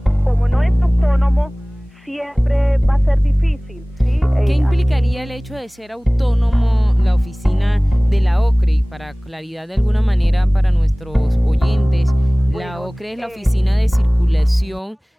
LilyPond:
\new Staff \with { instrumentName = "Fingered electric bass" } { \clef bass \time 4/4 \key g \minor \tempo 4 = 65 g,,8 bes,,4 r4 bes,,8 g,,8. r16 | r16 bes,,16 c,4 r4 bes,,8 bes,,8. r16 | g,,8 bes,,4 r4 bes,,8 g,,8. r16 | bes,,8 c,4 r4 bes,,8 bes,,8. r16 | }